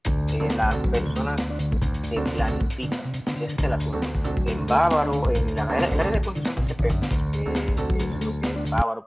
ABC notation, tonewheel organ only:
X:1
M:4/4
L:1/16
Q:"Swing 16ths" 1/4=136
K:Cdor
V:1 name="Tonewheel organ" clef=bass
D,4 z3 ^F,2 D, A, z2 D D, A, | C, z D,2 C, z2 A, z D, z C, C, D, D, D, | D,4 z3 ^F,2 D, A, z2 D D, A, | C, z D,2 C, z2 A, z D, z C, C, D, D, D, |
D,4 z3 ^F,2 D, A, z2 D D, A, |]